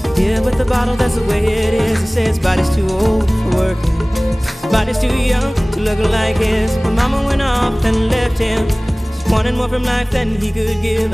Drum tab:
HH |--x---x---x---x-|--x---x---x---x-|--x---x---x---x-|--x---x---x-----|
SH |xxxxxxxxxxxxxxxx|xxxxxxxxxxxxxxxx|xxxxxxxxxxxxxxxx|xxxxxxxxxxxx----|
CP |------------x---|------------x---|------------x---|----------------|
SD |----r-r--r------|----r----r----r-|----r-r--r------|----r-r---------|
BD |o--o----o-----o-|---o--o-o-------|o--o----o-----o-|---o--o-o--o----|